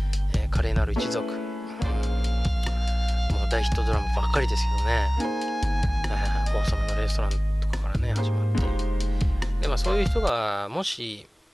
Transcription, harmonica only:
1.84 1.90 C5 medium
1.84 1.91 D5 medium
1.84 3.55 F5 loud
3.53 4.18 G#5 loud
4.17 5.23 A#5 loud
5.22 6.50 G#5 loud
6.48 7.32 D#5 medium
9.86 9.94 C5 medium
9.86 9.92 D5 medium
9.86 10.25 F5 medium

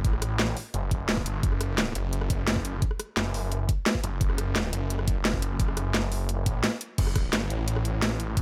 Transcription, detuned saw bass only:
0.05 0.55 A1 loud
0.74 1.25 F#1 medium
1.26 1.42 G1 loud
1.43 1.94 F#1 loud
1.95 2.81 F#1 loud
3.17 3.67 F#1 medium
4.04 4.19 F#1 loud
4.21 4.71 F#1 loud
4.73 5.58 F#1 medium
5.60 6.45 F#1 loud
6.46 6.64 A1 loud
6.98 7.32 F#1 loud
7.33 7.49 G1 loud
7.50 8.36 A1 loud
8.37 8.42 F#1 loud

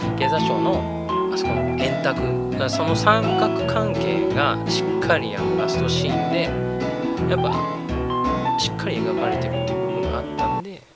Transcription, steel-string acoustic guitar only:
0.01 0.70 A2 medium
0.36 0.71 E3 medium
0.36 0.72 A3 loud
0.36 0.72 C#4 medium
0.36 0.72 E4 medium
0.73 1.07 G#3 medium
1.09 1.43 F#2 medium
1.45 2.14 E2 medium
1.80 2.01 D3 medium
1.80 2.01 G#3 medium
1.80 2.01 B3 loud
1.80 2.00 E4 loud
2.01 2.16 B3 soft
2.01 2.15 E4 medium
2.16 2.51 F#2 medium
2.52 2.86 G#2 medium
2.88 3.56 A2 medium
3.22 3.44 E3 medium
3.22 3.44 A3 medium
3.22 3.44 C#4 medium
3.22 3.43 E4 loud
3.44 3.59 C#4 soft
3.44 3.58 E4 medium
3.59 4.28 E2 medium
3.94 4.15 E3 medium
3.94 4.15 A3 medium
3.94 4.16 C#4 loud
3.94 4.15 E4 medium
4.16 4.31 C#4 soft
4.16 4.30 E4 medium
4.30 4.99 A2 medium
4.66 4.87 E3 medium
4.66 4.87 A3 medium
4.66 4.88 C#4 medium
4.66 4.86 E4 medium
4.87 5.02 C#4 soft
4.87 5.01 E4 medium
5.01 5.71 E2 medium
5.37 5.58 E3 medium
5.37 5.58 A3 medium
5.37 5.59 C#4 loud
5.37 5.57 E4 medium
5.59 5.74 C#4 medium
5.59 5.73 E4 medium
5.73 6.42 E2 medium
6.09 6.30 D3 medium
6.09 6.30 G#3 medium
6.09 6.31 B3 medium
6.09 6.29 E4 medium
6.30 6.45 B3 medium
6.30 6.44 E4 medium
6.45 7.14 B2 medium
6.80 7.01 D3 medium
6.80 7.01 G#3 loud
6.80 7.02 B3 medium
6.80 7.01 E4 medium
7.02 7.17 B3 medium
7.02 7.16 E4 medium
7.17 7.86 E2 medium
7.53 7.73 D3 medium
7.53 7.74 G#3 medium
7.53 7.74 B3 medium
7.53 7.73 E4 medium
7.74 7.89 B3 soft
7.74 7.88 E4 medium
7.89 8.57 B2 medium
8.24 8.45 D3 medium
8.24 8.45 G#3 medium
8.24 8.45 B3 medium
8.24 8.44 E4 medium
8.46 8.60 B3 soft
8.46 8.59 E4 medium
8.61 9.29 A2 medium
8.95 9.16 E3 medium
8.95 9.17 A3 medium
8.95 9.17 C#4 medium
8.95 9.16 E4 loud
9.17 9.32 C#4 soft
9.17 9.31 E4 medium
9.32 9.66 B2 medium
9.68 10.02 C#3 medium
10.03 10.36 D3 medium
10.38 10.59 D3 medium
10.38 10.59 A3 medium
10.38 10.60 D4 medium
10.38 10.58 F#4 medium

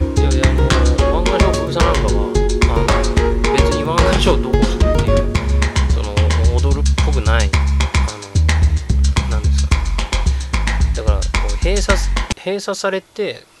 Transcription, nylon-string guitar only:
0.17 0.28 G#4 medium
0.59 0.68 A#4 medium
0.72 0.82 C5 medium
0.99 1.10 G#4 medium
1.26 1.37 A#4 medium
1.41 1.50 C#5 medium
1.54 1.64 C#5 medium
1.81 1.91 A#4 medium
2.35 2.46 G#4 medium
2.76 2.86 A#4 medium
2.90 3.00 C#5 medium
3.17 3.28 G#4 medium
3.44 3.55 A#4 medium
3.58 3.68 C#5 medium
3.71 3.82 C#5 medium
3.99 4.10 A#4 medium
4.54 4.64 G#4 medium
4.95 5.05 A#4 medium
5.08 5.19 C#5 medium

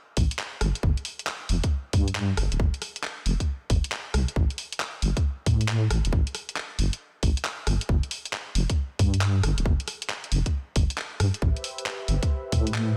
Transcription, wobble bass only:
0.17 0.29 A1 medium
0.61 0.73 G1 medium
0.83 0.95 G1 loud
1.49 1.61 F1 medium
1.93 2.35 G2 medium
2.38 2.49 G1 medium
2.52 2.58 D1 loud
2.60 2.71 G1 loud
3.26 3.37 F1 medium
3.70 3.81 G1 loud
4.14 4.25 C2 medium
4.36 4.48 A1 loud
5.02 5.14 G1 medium
5.46 5.88 A2 medium
5.90 6.02 A1 medium
6.05 6.11 E1 loud
6.13 6.24 A1 loud
6.79 6.90 G1 medium
7.23 7.34 A1 medium
7.67 7.78 G1 medium
7.89 8.01 G1 loud
8.55 8.67 F1 medium
8.99 9.41 G2 medium
9.43 9.55 G1 medium
9.58 9.64 D1 loud
9.66 9.77 G1 loud
10.32 10.43 F1 medium
10.76 10.87 G1 medium
11.20 11.31 G2 loud
11.42 11.53 A1 loud
12.08 12.20 G1 medium
12.52 12.94 A2 medium

